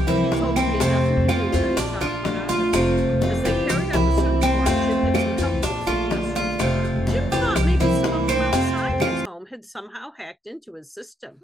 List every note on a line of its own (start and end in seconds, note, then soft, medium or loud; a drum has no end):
0.07 0.77 C2 medium
0.07 0.30 E3 medium
0.07 0.31 A#3 medium
0.07 0.31 C4 medium
0.07 0.31 E4 medium
0.07 0.55 E4 medium
0.07 high conga soft
0.07 low conga medium
0.07 maracas soft
0.31 0.79 E3 soft
0.31 0.79 A#3 medium
0.31 0.80 C4 soft
0.31 0.80 E4 medium
0.31 high bongo medium
0.31 low bongo medium
0.31 high conga medium
0.31 maracas soft
0.56 0.80 C4 medium
0.56 high bongo soft
0.56 high conga loud
0.56 claves medium
0.56 maracas medium
0.80 1.15 F2 medium
0.80 1.28 C3 medium
0.80 1.28 A3 medium
0.80 1.28 C4 medium
0.80 1.28 F4 medium
0.80 high bongo medium
0.80 high conga soft
0.80 maracas medium
1.05 maracas soft
1.17 1.51 F2 medium
1.28 1.52 E3 medium
1.28 1.52 A3 soft
1.28 1.52 C4 medium
1.28 1.76 F4 medium
1.28 1.51 F4 medium
1.28 high bongo medium
1.28 high conga medium
1.28 claves medium
1.28 maracas soft
1.52 1.65 F2 medium
1.52 1.76 E3 medium
1.52 1.76 A3 medium
1.52 1.76 C4 medium
1.52 1.76 F4 medium
1.52 maracas medium
1.66 1.76 F2 medium
1.77 2.00 A#1 loud
1.77 2.00 D4 medium
1.77 muted steel-string acoustic guitar stroke medium
1.77 high bongo medium
1.77 high conga soft
1.77 maracas medium
2.01 2.70 A#1 medium
2.01 2.25 A3 medium
2.01 2.25 D4 medium
2.01 2.24 F4 medium
2.01 2.48 F4 medium
2.01 high conga soft
2.01 claves medium
2.01 maracas soft
2.25 2.72 D3 soft
2.25 2.73 A3 soft
2.25 2.73 D4 medium
2.25 2.73 F4 medium
2.25 high bongo medium
2.25 low bongo medium
2.25 high conga medium
2.25 maracas soft
2.49 2.96 F4 medium
2.49 high conga medium
2.49 maracas medium
2.73 3.08 F1 medium
2.73 3.21 C3 medium
2.73 3.21 A3 medium
2.73 3.21 C4 medium
2.73 3.22 F4 medium
2.73 high bongo medium
2.73 claves medium
2.73 maracas medium
2.97 high bongo soft
2.97 high conga soft
2.97 maracas soft
3.10 3.44 F1 medium
3.21 3.45 E3 soft
3.21 3.45 A3 medium
3.21 3.44 C4 soft
3.21 3.44 F4 medium
3.21 high bongo medium
3.21 high conga loud
3.21 maracas soft
3.45 3.56 F1 medium
3.45 3.69 E3 medium
3.45 3.69 A3 medium
3.45 3.69 C4 medium
3.45 3.69 F4 medium
3.45 3.92 G4 medium
3.45 high bongo soft
3.45 maracas medium
3.57 3.69 A#1 medium
3.69 3.92 C2 medium
3.69 muted steel-string acoustic guitar stroke medium
3.69 high bongo medium
3.69 high conga soft
3.69 low conga medium
3.69 claves medium
3.69 maracas medium
3.93 4.62 C2 medium
3.93 4.16 E3 medium
3.93 4.17 A#3 medium
3.93 4.17 C4 medium
3.93 4.17 E4 medium
3.93 4.41 E4 medium
3.93 high bongo medium
3.93 high conga soft
3.93 low conga medium
3.93 maracas soft
4.17 4.65 E3 soft
4.17 4.65 A#3 soft
4.17 4.66 C4 medium
4.17 4.66 E4 soft
4.17 high bongo medium
4.17 high conga medium
4.17 maracas soft
4.41 4.65 C4 medium
4.41 low bongo medium
4.41 high conga medium
4.41 claves medium
4.41 maracas medium
4.66 5.01 F2 medium
4.66 5.14 C3 medium
4.66 5.14 A3 medium
4.66 5.13 C4 medium
4.66 5.14 C4 medium
4.66 5.15 F4 medium
4.66 high bongo medium
4.66 high conga soft
4.66 maracas medium
4.91 high conga soft
4.91 maracas soft
5.02 5.37 F2 medium
5.14 5.38 E3 soft
5.14 5.38 A3 medium
5.14 5.38 C4 soft
5.14 5.62 F4 medium
5.14 5.37 F4 medium
5.14 high bongo medium
5.14 high conga loud
5.14 claves medium
5.14 maracas soft
5.38 5.50 F2 medium
5.38 5.63 E3 medium
5.38 5.62 A3 medium
5.38 5.62 C4 medium
5.38 5.62 F4 medium
5.38 high conga soft
5.38 maracas medium
5.51 5.63 C2 medium
5.63 5.86 A#1 loud
5.63 5.86 D4 medium
5.63 muted steel-string acoustic guitar stroke medium
5.63 high bongo medium
5.63 high conga soft
5.63 maracas medium
5.87 6.56 A#1 medium
5.87 6.10 A3 medium
5.87 6.10 D4 medium
5.87 6.10 F4 medium
5.87 6.34 F4 medium
5.87 high conga soft
5.87 claves medium
5.87 maracas soft
6.10 6.58 D3 medium
6.10 6.58 A3 soft
6.10 6.59 D4 soft
6.10 6.59 F4 medium
6.10 high bongo medium
6.10 low bongo medium
6.10 high conga medium
6.10 maracas soft
6.35 6.83 F4 medium
6.35 high conga medium
6.35 maracas medium
6.59 6.94 F1 loud
6.59 7.07 C3 medium
6.59 7.07 A3 medium
6.59 7.08 C4 medium
6.59 7.08 F4 medium
6.59 high bongo medium
6.59 high conga soft
6.59 claves medium
6.59 maracas medium
6.83 high bongo soft
6.83 high conga soft
6.83 maracas soft
6.96 7.30 F1 medium
7.07 7.31 E3 medium
7.07 7.31 A3 medium
7.07 7.31 C4 medium
7.07 7.31 F4 medium
7.07 high bongo medium
7.07 high conga medium
7.07 maracas soft
7.31 7.43 F1 medium
7.31 7.55 E3 medium
7.31 7.56 A3 medium
7.31 7.56 C4 medium
7.31 7.55 F4 medium
7.31 7.79 G4 medium
7.31 high bongo soft
7.31 maracas medium
7.43 7.55 A#1 medium
7.55 7.79 C2 loud
7.55 muted steel-string acoustic guitar stroke medium
7.55 high bongo medium
7.55 high conga soft
7.55 low conga medium
7.55 claves medium
7.55 maracas medium
7.79 8.49 C2 medium
7.79 8.03 E3 medium
7.79 8.04 A#3 medium
7.79 8.04 C4 medium
7.79 8.03 E4 medium
7.79 8.27 E4 medium
7.79 high conga soft
7.79 low conga medium
7.79 maracas soft
8.04 8.52 E3 soft
8.04 8.52 A#3 soft
8.04 8.52 C4 medium
8.04 8.53 E4 medium
8.04 high bongo medium
8.04 low bongo medium
8.04 high conga medium
8.04 maracas soft
8.28 8.52 C4 medium
8.28 high bongo soft
8.28 high conga medium
8.28 claves medium
8.28 maracas medium
8.52 8.87 F2 medium
8.52 9.00 C3 medium
8.52 9.01 A3 medium
8.52 9.00 C4 medium
8.52 9.01 C4 medium
8.52 9.01 F4 medium
8.52 high bongo medium
8.52 high conga soft
8.52 maracas medium
8.77 high conga soft
8.77 maracas soft
8.88 9.23 F2 medium
9.00 9.25 E3 medium
9.00 9.25 A3 medium
9.00 9.25 C4 medium
9.00 9.25 F4 medium
9.00 9.24 F4 medium
9.00 high bongo medium
9.00 high conga loud
9.00 claves medium
9.00 maracas soft